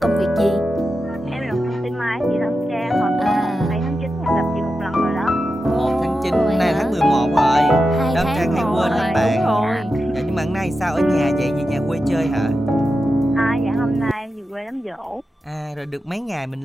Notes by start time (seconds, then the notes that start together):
Already playing: E2 E4 G#4 B4 C#5
0.02 G#3 B3 E4 D5
0.37 G#4 B4 E5
0.76 G#3 B3 E4
1.51 B2
2.20 F#3 B3 F#4 B4 D5
2.24 D4
2.90 F#3 B3 D4 F#5
3.26 G#5
3.60 E2
4.26 G#3 B3 E5 G#5 B5
4.30 E4
4.94 G#3 B3 E4 D6
5.27 E6
5.65 D2
6.32 F#3 A3 D4 A4 E5
7.01 F#3 A3 D4 G#5
7.37 A5
7.55 F#5
7.69 E2 G#4 B4 E5
8.41 G#3 B3 E4
8.77 E5
8.96 F#5
9.15 A2 E5
9.36 F#5
9.91 D2
10.28 A2
10.64 D3
10.97 F#3 D4
11.34 D3
11.67 A2
12.02 C#2
12.36 A2
12.68 C#3 E3 C#4
13.04 C#2
13.38 A2
13.73 C#3